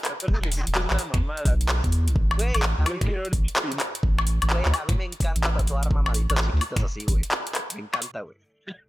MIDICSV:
0, 0, Header, 1, 3, 480
1, 0, Start_track
1, 0, Tempo, 468750
1, 290, Time_signature, 4, 2, 24, 8
1, 8310, End_track
2, 0, Start_track
2, 0, Title_t, "Sub bass"
2, 0, Program_c, 0, 38
2, 288, Note_on_c, 0, 28, 98
2, 656, Note_off_c, 0, 28, 0
2, 686, Note_on_c, 0, 28, 92
2, 889, Note_off_c, 0, 28, 0
2, 927, Note_on_c, 0, 33, 94
2, 1000, Note_off_c, 0, 33, 0
2, 1166, Note_on_c, 0, 40, 91
2, 1239, Note_off_c, 0, 40, 0
2, 1488, Note_on_c, 0, 35, 98
2, 1856, Note_off_c, 0, 35, 0
2, 1885, Note_on_c, 0, 40, 105
2, 2126, Note_on_c, 0, 35, 88
2, 2141, Note_off_c, 0, 40, 0
2, 2199, Note_off_c, 0, 35, 0
2, 2209, Note_on_c, 0, 33, 104
2, 2576, Note_off_c, 0, 33, 0
2, 2606, Note_on_c, 0, 33, 91
2, 2809, Note_off_c, 0, 33, 0
2, 2846, Note_on_c, 0, 38, 93
2, 2920, Note_off_c, 0, 38, 0
2, 3086, Note_on_c, 0, 45, 91
2, 3159, Note_off_c, 0, 45, 0
2, 3408, Note_on_c, 0, 33, 91
2, 3547, Note_off_c, 0, 33, 0
2, 4128, Note_on_c, 0, 33, 94
2, 4496, Note_off_c, 0, 33, 0
2, 4526, Note_on_c, 0, 33, 92
2, 4729, Note_off_c, 0, 33, 0
2, 4765, Note_on_c, 0, 38, 92
2, 4839, Note_off_c, 0, 38, 0
2, 5005, Note_on_c, 0, 45, 90
2, 5079, Note_off_c, 0, 45, 0
2, 5484, Note_on_c, 0, 33, 92
2, 6033, Note_off_c, 0, 33, 0
2, 6049, Note_on_c, 0, 33, 98
2, 6416, Note_off_c, 0, 33, 0
2, 6445, Note_on_c, 0, 33, 93
2, 6649, Note_off_c, 0, 33, 0
2, 6687, Note_on_c, 0, 38, 92
2, 6760, Note_off_c, 0, 38, 0
2, 6926, Note_on_c, 0, 45, 94
2, 7000, Note_off_c, 0, 45, 0
2, 7249, Note_on_c, 0, 33, 97
2, 7387, Note_off_c, 0, 33, 0
2, 8310, End_track
3, 0, Start_track
3, 0, Title_t, "Drums"
3, 49, Note_on_c, 9, 39, 59
3, 49, Note_on_c, 9, 46, 83
3, 151, Note_off_c, 9, 39, 0
3, 151, Note_off_c, 9, 46, 0
3, 206, Note_on_c, 9, 42, 59
3, 289, Note_on_c, 9, 36, 114
3, 308, Note_off_c, 9, 42, 0
3, 391, Note_off_c, 9, 36, 0
3, 445, Note_on_c, 9, 26, 55
3, 528, Note_on_c, 9, 46, 97
3, 548, Note_off_c, 9, 26, 0
3, 631, Note_off_c, 9, 46, 0
3, 686, Note_on_c, 9, 42, 60
3, 769, Note_on_c, 9, 39, 119
3, 788, Note_off_c, 9, 42, 0
3, 871, Note_off_c, 9, 39, 0
3, 926, Note_on_c, 9, 39, 60
3, 1009, Note_on_c, 9, 46, 85
3, 1029, Note_off_c, 9, 39, 0
3, 1112, Note_off_c, 9, 46, 0
3, 1166, Note_on_c, 9, 26, 64
3, 1166, Note_on_c, 9, 36, 104
3, 1166, Note_on_c, 9, 42, 61
3, 1268, Note_off_c, 9, 36, 0
3, 1269, Note_off_c, 9, 26, 0
3, 1269, Note_off_c, 9, 42, 0
3, 1406, Note_on_c, 9, 42, 36
3, 1489, Note_on_c, 9, 36, 109
3, 1490, Note_on_c, 9, 46, 100
3, 1509, Note_off_c, 9, 42, 0
3, 1591, Note_off_c, 9, 36, 0
3, 1592, Note_off_c, 9, 46, 0
3, 1647, Note_on_c, 9, 42, 59
3, 1729, Note_on_c, 9, 39, 119
3, 1749, Note_off_c, 9, 42, 0
3, 1832, Note_off_c, 9, 39, 0
3, 1885, Note_on_c, 9, 36, 58
3, 1886, Note_on_c, 9, 42, 52
3, 1969, Note_on_c, 9, 46, 83
3, 1988, Note_off_c, 9, 36, 0
3, 1989, Note_off_c, 9, 42, 0
3, 2072, Note_off_c, 9, 46, 0
3, 2126, Note_on_c, 9, 42, 64
3, 2209, Note_on_c, 9, 36, 116
3, 2228, Note_off_c, 9, 42, 0
3, 2311, Note_off_c, 9, 36, 0
3, 2366, Note_on_c, 9, 26, 52
3, 2366, Note_on_c, 9, 76, 61
3, 2449, Note_on_c, 9, 46, 92
3, 2468, Note_off_c, 9, 26, 0
3, 2468, Note_off_c, 9, 76, 0
3, 2552, Note_off_c, 9, 46, 0
3, 2606, Note_on_c, 9, 42, 61
3, 2606, Note_on_c, 9, 76, 58
3, 2689, Note_on_c, 9, 39, 115
3, 2708, Note_off_c, 9, 42, 0
3, 2708, Note_off_c, 9, 76, 0
3, 2791, Note_off_c, 9, 39, 0
3, 2930, Note_on_c, 9, 26, 62
3, 2930, Note_on_c, 9, 46, 84
3, 2930, Note_on_c, 9, 76, 79
3, 3032, Note_off_c, 9, 26, 0
3, 3032, Note_off_c, 9, 46, 0
3, 3032, Note_off_c, 9, 76, 0
3, 3085, Note_on_c, 9, 36, 102
3, 3086, Note_on_c, 9, 26, 67
3, 3086, Note_on_c, 9, 42, 66
3, 3188, Note_off_c, 9, 36, 0
3, 3189, Note_off_c, 9, 26, 0
3, 3189, Note_off_c, 9, 42, 0
3, 3327, Note_on_c, 9, 42, 37
3, 3408, Note_on_c, 9, 36, 105
3, 3409, Note_on_c, 9, 46, 101
3, 3429, Note_off_c, 9, 42, 0
3, 3511, Note_off_c, 9, 36, 0
3, 3511, Note_off_c, 9, 46, 0
3, 3566, Note_on_c, 9, 42, 65
3, 3649, Note_on_c, 9, 39, 118
3, 3669, Note_off_c, 9, 42, 0
3, 3751, Note_off_c, 9, 39, 0
3, 3806, Note_on_c, 9, 42, 54
3, 3889, Note_on_c, 9, 39, 59
3, 3889, Note_on_c, 9, 46, 86
3, 3909, Note_off_c, 9, 42, 0
3, 3991, Note_off_c, 9, 39, 0
3, 3991, Note_off_c, 9, 46, 0
3, 4045, Note_on_c, 9, 42, 62
3, 4128, Note_on_c, 9, 36, 109
3, 4148, Note_off_c, 9, 42, 0
3, 4231, Note_off_c, 9, 36, 0
3, 4285, Note_on_c, 9, 26, 53
3, 4285, Note_on_c, 9, 76, 62
3, 4369, Note_on_c, 9, 46, 98
3, 4388, Note_off_c, 9, 26, 0
3, 4388, Note_off_c, 9, 76, 0
3, 4471, Note_off_c, 9, 46, 0
3, 4525, Note_on_c, 9, 42, 66
3, 4525, Note_on_c, 9, 76, 61
3, 4609, Note_on_c, 9, 39, 108
3, 4628, Note_off_c, 9, 42, 0
3, 4628, Note_off_c, 9, 76, 0
3, 4711, Note_off_c, 9, 39, 0
3, 4766, Note_on_c, 9, 39, 59
3, 4850, Note_on_c, 9, 46, 86
3, 4850, Note_on_c, 9, 76, 79
3, 4868, Note_off_c, 9, 39, 0
3, 4952, Note_off_c, 9, 46, 0
3, 4952, Note_off_c, 9, 76, 0
3, 5005, Note_on_c, 9, 36, 98
3, 5007, Note_on_c, 9, 26, 61
3, 5007, Note_on_c, 9, 42, 64
3, 5107, Note_off_c, 9, 36, 0
3, 5109, Note_off_c, 9, 26, 0
3, 5109, Note_off_c, 9, 42, 0
3, 5247, Note_on_c, 9, 42, 39
3, 5328, Note_on_c, 9, 36, 100
3, 5330, Note_on_c, 9, 46, 101
3, 5349, Note_off_c, 9, 42, 0
3, 5431, Note_off_c, 9, 36, 0
3, 5433, Note_off_c, 9, 46, 0
3, 5486, Note_on_c, 9, 42, 68
3, 5570, Note_on_c, 9, 39, 114
3, 5589, Note_off_c, 9, 42, 0
3, 5672, Note_off_c, 9, 39, 0
3, 5725, Note_on_c, 9, 36, 52
3, 5728, Note_on_c, 9, 42, 55
3, 5810, Note_on_c, 9, 46, 87
3, 5828, Note_off_c, 9, 36, 0
3, 5830, Note_off_c, 9, 42, 0
3, 5913, Note_off_c, 9, 46, 0
3, 5967, Note_on_c, 9, 42, 65
3, 6049, Note_on_c, 9, 36, 109
3, 6070, Note_off_c, 9, 42, 0
3, 6151, Note_off_c, 9, 36, 0
3, 6207, Note_on_c, 9, 26, 52
3, 6207, Note_on_c, 9, 76, 64
3, 6291, Note_on_c, 9, 46, 100
3, 6309, Note_off_c, 9, 26, 0
3, 6309, Note_off_c, 9, 76, 0
3, 6393, Note_off_c, 9, 46, 0
3, 6448, Note_on_c, 9, 42, 67
3, 6448, Note_on_c, 9, 76, 64
3, 6532, Note_on_c, 9, 39, 109
3, 6551, Note_off_c, 9, 42, 0
3, 6551, Note_off_c, 9, 76, 0
3, 6634, Note_off_c, 9, 39, 0
3, 6770, Note_on_c, 9, 46, 92
3, 6770, Note_on_c, 9, 76, 77
3, 6873, Note_off_c, 9, 46, 0
3, 6873, Note_off_c, 9, 76, 0
3, 6926, Note_on_c, 9, 36, 94
3, 6928, Note_on_c, 9, 26, 65
3, 6928, Note_on_c, 9, 42, 69
3, 7028, Note_off_c, 9, 36, 0
3, 7030, Note_off_c, 9, 26, 0
3, 7030, Note_off_c, 9, 42, 0
3, 7168, Note_on_c, 9, 42, 37
3, 7249, Note_on_c, 9, 36, 97
3, 7251, Note_on_c, 9, 46, 102
3, 7271, Note_off_c, 9, 42, 0
3, 7352, Note_off_c, 9, 36, 0
3, 7353, Note_off_c, 9, 46, 0
3, 7406, Note_on_c, 9, 42, 68
3, 7490, Note_on_c, 9, 39, 109
3, 7509, Note_off_c, 9, 42, 0
3, 7592, Note_off_c, 9, 39, 0
3, 7646, Note_on_c, 9, 42, 55
3, 7730, Note_on_c, 9, 39, 59
3, 7730, Note_on_c, 9, 46, 89
3, 7749, Note_off_c, 9, 42, 0
3, 7832, Note_off_c, 9, 39, 0
3, 7832, Note_off_c, 9, 46, 0
3, 7886, Note_on_c, 9, 42, 67
3, 7989, Note_off_c, 9, 42, 0
3, 8126, Note_on_c, 9, 26, 59
3, 8126, Note_on_c, 9, 76, 61
3, 8210, Note_on_c, 9, 46, 109
3, 8229, Note_off_c, 9, 26, 0
3, 8229, Note_off_c, 9, 76, 0
3, 8310, Note_off_c, 9, 46, 0
3, 8310, End_track
0, 0, End_of_file